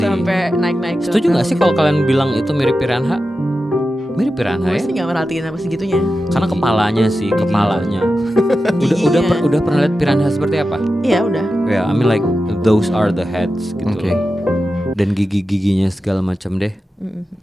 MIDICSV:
0, 0, Header, 1, 2, 480
1, 0, Start_track
1, 0, Key_signature, -1, "major"
1, 0, Tempo, 721154
1, 1085, Time_signature, 6, 3, 24, 8
1, 1085, Tempo, 692841
1, 2045, Tempo, 728155
1, 3965, Tempo, 692841
1, 7325, Tempo, 743494
1, 10012, End_track
2, 0, Start_track
2, 0, Title_t, "Upright piano"
2, 0, Program_c, 0, 0
2, 0, Control_c, 0, 64, 127
2, 0, Note_on_c, 0, 46, 49
2, 0, Note_on_c, 0, 58, 41
2, 0, Note_on_c, 0, 67, 70
2, 0, Note_on_c, 0, 70, 73
2, 125, Note_on_c, 0, 53, 42
2, 266, Note_off_c, 0, 58, 0
2, 346, Note_on_c, 0, 65, 65
2, 354, Note_off_c, 0, 67, 0
2, 358, Note_on_c, 0, 58, 43
2, 503, Note_off_c, 0, 53, 0
2, 604, Note_on_c, 0, 62, 43
2, 746, Note_off_c, 0, 58, 0
2, 848, Note_on_c, 0, 53, 44
2, 992, Note_off_c, 0, 62, 0
2, 1058, Note_off_c, 0, 46, 0
2, 1071, Note_on_c, 0, 72, 94
2, 1079, Note_off_c, 0, 65, 0
2, 1083, Note_on_c, 0, 43, 58
2, 1086, Note_off_c, 0, 53, 0
2, 1096, Control_c, 0, 64, 0
2, 1099, Note_off_c, 0, 70, 0
2, 1231, Control_c, 0, 64, 127
2, 1326, Note_on_c, 0, 55, 47
2, 1560, Note_on_c, 0, 62, 48
2, 1705, Note_off_c, 0, 55, 0
2, 1784, Note_on_c, 0, 70, 77
2, 1794, Note_off_c, 0, 72, 0
2, 1800, Note_on_c, 0, 67, 55
2, 1946, Note_off_c, 0, 62, 0
2, 2044, Note_on_c, 0, 58, 46
2, 2186, Note_off_c, 0, 67, 0
2, 2286, Note_on_c, 0, 50, 42
2, 2424, Note_off_c, 0, 58, 0
2, 2494, Note_off_c, 0, 43, 0
2, 2505, Note_on_c, 0, 67, 68
2, 2513, Note_off_c, 0, 70, 0
2, 2513, Note_on_c, 0, 48, 53
2, 2523, Note_off_c, 0, 50, 0
2, 2532, Control_c, 0, 64, 0
2, 2667, Control_c, 0, 64, 127
2, 2753, Note_on_c, 0, 60, 41
2, 3008, Note_on_c, 0, 55, 39
2, 3143, Note_off_c, 0, 60, 0
2, 3248, Note_on_c, 0, 60, 40
2, 3390, Note_off_c, 0, 55, 0
2, 3482, Note_on_c, 0, 64, 38
2, 3631, Note_off_c, 0, 60, 0
2, 3718, Note_off_c, 0, 67, 0
2, 3736, Note_on_c, 0, 55, 37
2, 3870, Note_off_c, 0, 64, 0
2, 3934, Note_off_c, 0, 48, 0
2, 3961, Note_on_c, 0, 67, 79
2, 3968, Note_on_c, 0, 41, 50
2, 3970, Note_off_c, 0, 55, 0
2, 3977, Control_c, 0, 64, 0
2, 4106, Control_c, 0, 64, 127
2, 4213, Note_on_c, 0, 53, 42
2, 4448, Note_on_c, 0, 65, 44
2, 4600, Note_off_c, 0, 53, 0
2, 4684, Note_on_c, 0, 69, 69
2, 4693, Note_off_c, 0, 67, 0
2, 4693, Note_on_c, 0, 57, 47
2, 4839, Note_off_c, 0, 65, 0
2, 4926, Note_on_c, 0, 72, 79
2, 4932, Note_off_c, 0, 69, 0
2, 4940, Note_on_c, 0, 53, 44
2, 5080, Note_off_c, 0, 57, 0
2, 5177, Note_on_c, 0, 48, 43
2, 5322, Note_off_c, 0, 53, 0
2, 5390, Note_off_c, 0, 41, 0
2, 5408, Note_on_c, 0, 70, 80
2, 5411, Note_off_c, 0, 72, 0
2, 5416, Note_off_c, 0, 48, 0
2, 5418, Note_on_c, 0, 46, 59
2, 5427, Control_c, 0, 64, 0
2, 5548, Control_c, 0, 64, 127
2, 5650, Note_on_c, 0, 67, 87
2, 5652, Note_off_c, 0, 70, 0
2, 5661, Note_on_c, 0, 58, 47
2, 5901, Note_on_c, 0, 53, 47
2, 6038, Note_off_c, 0, 58, 0
2, 6126, Note_off_c, 0, 67, 0
2, 6133, Note_on_c, 0, 65, 79
2, 6149, Note_on_c, 0, 58, 50
2, 6274, Note_off_c, 0, 53, 0
2, 6373, Note_on_c, 0, 62, 46
2, 6515, Note_off_c, 0, 58, 0
2, 6604, Note_on_c, 0, 53, 45
2, 6749, Note_off_c, 0, 62, 0
2, 6814, Note_off_c, 0, 46, 0
2, 6834, Note_on_c, 0, 62, 84
2, 6843, Note_off_c, 0, 53, 0
2, 6843, Note_off_c, 0, 65, 0
2, 6844, Note_on_c, 0, 43, 59
2, 6854, Control_c, 0, 64, 0
2, 6972, Control_c, 0, 64, 127
2, 7080, Note_on_c, 0, 55, 45
2, 7328, Note_on_c, 0, 58, 44
2, 7461, Note_off_c, 0, 55, 0
2, 7543, Note_on_c, 0, 64, 80
2, 7552, Note_off_c, 0, 62, 0
2, 7553, Note_on_c, 0, 55, 50
2, 7697, Note_off_c, 0, 58, 0
2, 7793, Note_on_c, 0, 58, 43
2, 7932, Note_off_c, 0, 55, 0
2, 8021, Note_on_c, 0, 50, 38
2, 8137, Note_on_c, 0, 67, 66
2, 8143, Note_off_c, 0, 64, 0
2, 8175, Note_off_c, 0, 58, 0
2, 8247, Note_off_c, 0, 43, 0
2, 8261, Note_on_c, 0, 65, 60
2, 8265, Note_off_c, 0, 67, 0
2, 8268, Note_off_c, 0, 50, 0
2, 8272, Note_on_c, 0, 41, 47
2, 8284, Control_c, 0, 64, 0
2, 8396, Control_c, 0, 64, 127
2, 8515, Note_on_c, 0, 57, 39
2, 8758, Note_on_c, 0, 60, 39
2, 8911, Note_off_c, 0, 57, 0
2, 9004, Note_off_c, 0, 65, 0
2, 9008, Note_on_c, 0, 57, 39
2, 9150, Note_off_c, 0, 60, 0
2, 9247, Note_on_c, 0, 48, 35
2, 9392, Note_off_c, 0, 57, 0
2, 9470, Note_on_c, 0, 74, 67
2, 9482, Note_on_c, 0, 57, 37
2, 9632, Note_off_c, 0, 48, 0
2, 9671, Note_off_c, 0, 74, 0
2, 9684, Note_on_c, 0, 74, 42
2, 9702, Note_off_c, 0, 41, 0
2, 9706, Note_on_c, 0, 72, 68
2, 9717, Note_on_c, 0, 41, 55
2, 9724, Note_off_c, 0, 57, 0
2, 9729, Note_off_c, 0, 74, 0
2, 9740, Control_c, 0, 64, 0
2, 9869, Control_c, 0, 64, 127
2, 9957, Note_on_c, 0, 48, 46
2, 10012, Note_off_c, 0, 41, 0
2, 10012, Note_off_c, 0, 48, 0
2, 10012, Note_off_c, 0, 72, 0
2, 10012, End_track
0, 0, End_of_file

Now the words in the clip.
Sampai naik-naik Setuju nggak sih gitu. kalau kalian bilang itu mirip piranha? Mirip piranha Gue ya? sih nggak merhatiin apa segitunya. Karena Gigi- kepalanya sih, giginya kepalanya. udah udah per- udah pernah lihat piranha seperti apa? Iya udah. Ya, I mean like those are the heads gitu. Oke. Dan gigi-giginya segala macam deh.